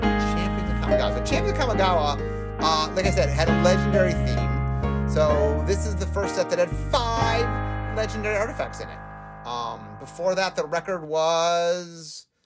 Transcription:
Already playing: A#4
0.02 G#1 G#2 D#3 G#3 A#3 D#4 G#4
0.67 A#1
0.87 G#3 A#3 D#4 G4
0.91 D#5
1.29 G#1 G#3 A#3 D#4 G#4
1.34 C5
1.72 G#3 A#3 D#4 G4
2.18 A#4
2.59 G#3 A#3 D#4 G4
3.03 C2 F5
3.47 C#2 G#2 G#3 C#4 F4 G#4
3.93 D#5
4.15 C2
4.37 G#3 C#4 F4 G#4 F5
4.82 C#2 G#3 C#4 F4 A#4 C#5
5.29 D#2 A#2 A#3 D#4 G4 A#4 D#5
5.94 C#5
6.22 A#3 D#4 G4 A#4
6.71 G1
7.17 G#1 C4 D#4 G#5
7.22 G#4

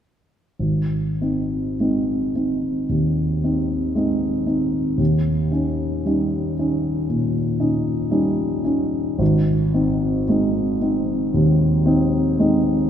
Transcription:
0.59 G#1
1.21 C4 D#4
1.80 G#3 C4 D#4
2.35 C4 D#4
2.89 D#2
3.44 C4 D#4
3.95 G#3 C4 D#4
4.47 C4 D#4
4.98 D#2
5.51 C#4 D#4
6.05 G3 C#4 D#4
6.59 C#4 D#4
7.09 A#2
7.60 C#4 D#4
8.11 G3 C#4 D#4
8.64 C#4 D#4
9.19 G#1
9.74 C4 D#4
10.29 G#3 C4 D#4
10.81 C4 D#4
11.34 D#2
11.86 C4 D#4
12.39 G#3 C4 D#4

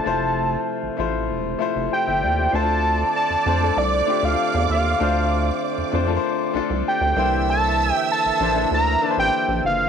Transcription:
Already playing: F3 A3 A5
0.04 F1 C3 A3 E4 F4 C5
0.83 A1
0.97 A1 A3 E4 F4 C5
1.30 E1
1.59 A3 E4 F4 C5
1.76 F1
1.92 E4 C5 G5
2.07 G1 G4 E5
2.22 D#2 F4 D5
2.39 E4 C5
2.52 D2 D3 A3 C4 D4 E4 F4 C5 D5 A5 D6
2.61 F4
3.16 A5
3.30 F2
3.45 F2 A3 D4 F4 C5
3.60 A3 D4 F4 A4
3.77 C2 D5
4.07 A3 D4 F4 G4
4.23 D2 F5
4.54 E2
4.69 D#2 F5
4.99 D2 A3 D4 F4 C5
5.78 F2
5.92 F2 A3 D4 F4 C5
6.07 A3 D4 F4 A#4
6.17 C5
6.53 C2 A3 D4 F4 A4
6.70 C2
6.88 G5
7.01 D2
7.16 C2 E3 A#3 D4 E4 C5 E5 E6
7.50 A5
7.93 G5
8.12 A5
8.25 A#1
8.39 A#1 A#3 D4 E4 C5
8.54 A#3 D4 E4 A4
8.71 D2 A#5
9.01 A#3 D4 E4 B4
9.05 A5
9.11 C5
9.18 A1 G5
9.48 A#1
9.64 F#1 F5

